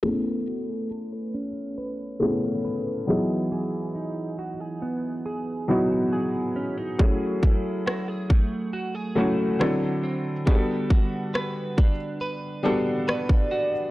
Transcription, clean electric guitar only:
\new Staff \with { instrumentName = "Clean electric guitar" } { \time 4/4 \key a \lydian \tempo 4 = 69 <a b'>8 fis'16 gis'16 a'16 b'16 cis'8 b'8 cis'8 b'8 e8 | <e gis'>8 dis'8 fis'16 gis'16 b8 gis'8 b8 gis'8 cis'16 dis'16 | <fis gis'>8 e'8 fis'16 gis'16 a8 fis'16 gis'16 a8 d8 c'8 | <g b'>8 fis'8 b'8 d'8 b'8 d'8 b'8 fis'8 | }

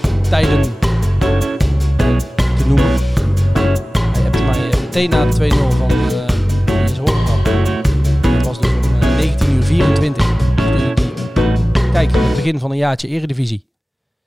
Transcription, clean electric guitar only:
\new Staff \with { instrumentName = "Clean electric guitar" } { \time 4/4 \key fis \dorian \tempo 4 = 77 r8 <cis' e' a' cis''>16 r8. <cis' e' a' cis''>16 <cis' e' a' cis''>16 r8 <b e' gis' cis''>16 r8. <b e' gis' cis''>16 r16 | r8 <cis' e' a' cis''>16 r8. <cis' e' a' cis''>16 <cis' e' a' cis''>16 r8 <a dis' fis' b'>16 r8. <a dis' fis' b'>16 r16 | r8 <a e' fis' cis''>16 r8. <a e' fis' cis''>16 <a e' fis' cis''>16 r8 <b e' gis' cis''>16 r8. <b e' gis' cis''>16 r16 | r8 <cis' e' a' cis''>16 r8. <cis' e' a' cis''>16 <cis' e' a' cis''>16 r8 <a dis' fis' b'>16 r8. <a dis' fis' b'>16 r16 | }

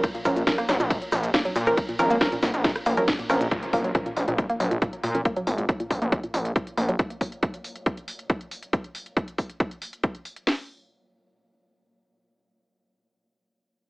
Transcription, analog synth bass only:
\new Staff \with { instrumentName = "Analog synth bass" } { \clef bass \time 4/4 \key bes \minor \tempo 4 = 138 r8 bes,,8 r8 bes,,16 bes,,8 r16 bes,,8 r8 bes,8 | r8 aes,,8 r8 bes,,16 bes,,8 r16 bes,,8 r8 bes,,8 | r8 bes,,8 r8 bes,,16 bes,,8 r16 bes,,8 r8 bes,8 | r8 aes,,8 r8 bes,,16 bes,,8 r16 bes,,8 r8 bes,,8 |
r1 | r1 | r1 | r1 | }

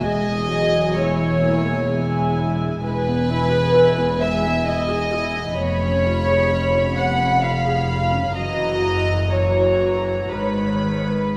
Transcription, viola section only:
\new Staff \with { instrumentName = "Viola section" } { \time 3/4 \key cis \dorian \tempo 4 = 65 << { gis'4 e'4 e'4 | gis16 b16 e'16 gis'16 e'16 b16 gis16 b16 e'16 gis'16 e'16 b16 | b16 cis'16 eis'16 gis'16 eis'16 cis'16 b16 cis'16 eis'16 gis'16 eis'16 cis'16 | fis'4 fis'4 b'4 | } \\ { gis8 fis8 gis8 ais8 gis4 | gis2.~ | gis2. | e4 e4 dis4 | } >> }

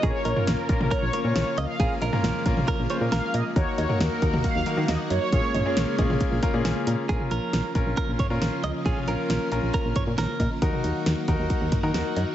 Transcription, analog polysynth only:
\new Staff \with { instrumentName = "Analog polysynth" } { \time 4/4 \key bes \minor \tempo 4 = 136 des''8 des''8 bes'8 bes'8 des''8 des''8 des''8 f''8~ | f''4 r2 f''8 ees''8 | des''8 des''8 bes'4 f''4 ees''8 des''8~ | des''2.~ des''8 r8 |
r1 | r1 | r1 | }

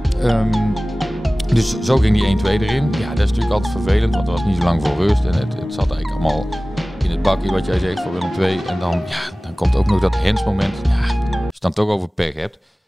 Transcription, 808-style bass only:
\new Staff \with { instrumentName = "808-style bass" } { \clef bass \time 4/4 \key bes \dorian \tempo 4 = 125 f,,2~ f,,8 f,,4 r8 | bes,,4.~ bes,,16 c,16. bes,,16. bes,,4. | bes,,2~ bes,,8 bes,,8 bes,8 r8 | f,,2~ f,,8 f,,4. |
r1 | bes,,4.~ bes,,16 c,16. bes,,16. bes,,4. | }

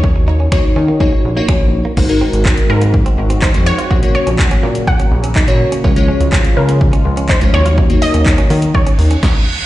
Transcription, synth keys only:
\new Staff \with { instrumentName = "Synth keys" } { \time 4/4 \key ees \dorian \tempo 4 = 124 <bes ees' ges' des''>8. r16 <bes ees' ges' des''>8. r16 <bes ees' ges' des''>8 r16 <bes ees' ges' des''>8. r8 | <aes ees' ges' c''>16 <aes ees' ges' bes'>4~ <aes ees' ges' bes'>16 r4. r16 <aes ees' ges' c''>8 r16 | <bes des' ges' des''>16 <bes des' ges' des''>4~ <bes des' ges' des''>16 r4. r16 <bes des' ges' des''>8 r16 | <aes des' f' des''>16 <aes des' f' des''>4~ <aes des' f' des''>16 r4. r16 <aes des' f' des''>16 <bes ees' ges' des''>8 |
r16 <bes ees' ges' des''>4~ <bes ees' ges' des''>16 r2 r8 | }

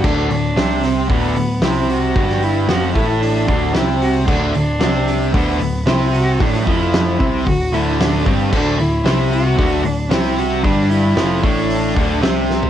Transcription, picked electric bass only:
\new Staff \with { instrumentName = "Picked electric bass" } { \clef bass \time 4/4 \key c \lydian \tempo 4 = 113 d,,8 d,,8 c,4 d,,8 d,,8 c,4 | g,,4 f,,8 a,,4 d,,8 c,4 | d,,8 d,,8 c,4 d,,8 d,,8 c,4 | a,,8 f,,4 c,8 d,,8 d,,4 g,,8 |
d,,8 d,,8 c,4 d,,8 d,,8 c,4 | g,,4 f,,8 a,,4 d,,8 c,4 | }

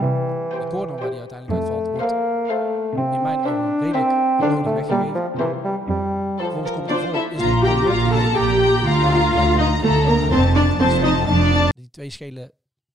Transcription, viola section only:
\new Staff \with { instrumentName = "Viola section" } { \time 3/4 \key f \major \tempo 4 = 123 << { r4 g'4 g'4 | r4 a'4 a'4 | r4 bes'4 bes'4 | a'4 g'4 g'4 |
r4 f'4 f'4 | \key g \minor r2. | r2. | r2. | } \\ { r2. | r2. | r2. | r2. |
r2 d'8 e'8 | f'8 g'8 f'8 a'8 g'4 | f'4. ees'8 a8 bes8 | c'8 d'8 c'8 ees'8 d'4 | } >> }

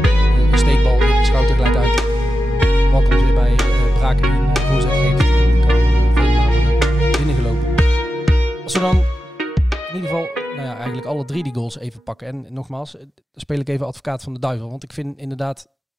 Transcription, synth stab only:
\new Staff \with { instrumentName = "Synth stab" } { \time 4/4 \key ees \minor \tempo 4 = 93 <ces' aes' bes'>8. <ces' aes' bes'>8. <ces' aes' bes'>8 r8 <ces' aes' bes'>16 r4 r16 | <des' ges' bes'>8. <des' ges' bes'>8. <des' ges' bes'>8 r8 <des' ges' bes'>16 r4 r16 | <d' f' bes'>8. <d' f' bes'>8. <d' f' bes'>8 r8 <d' f' bes'>16 r4 r16 | <ees' ges' bes'>8. <ees' ges' bes'>8. <ees' ges' bes'>8 r8 <ees' ges' bes'>16 r4 r16 |
<ces' aes' bes'>8. <ces' aes' bes'>8. <ces' aes' bes'>8 r8 <ces' aes' bes'>16 r4 r16 | }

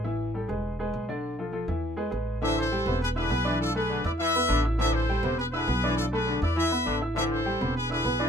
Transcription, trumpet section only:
\new Staff \with { instrumentName = "Trumpet section" } { \time 4/4 \key a \minor \tempo 4 = 203 r1 | r1 | <c'' e''>8 <a' c''>4. <gis' b'>8 <gis' b'>4. | <f' a'>8 <gis' b'>4 <b' d''>8 <b' e''>4. r8 |
<c'' e''>8 <a' c''>4. <gis' b'>8 <gis' b'>4. | <f' a'>8 <gis' b'>4 <b' d''>8 <b' e''>4. r8 | <c'' e''>8 <a' c''>4. <gis' b'>8 <gis' b'>4. | }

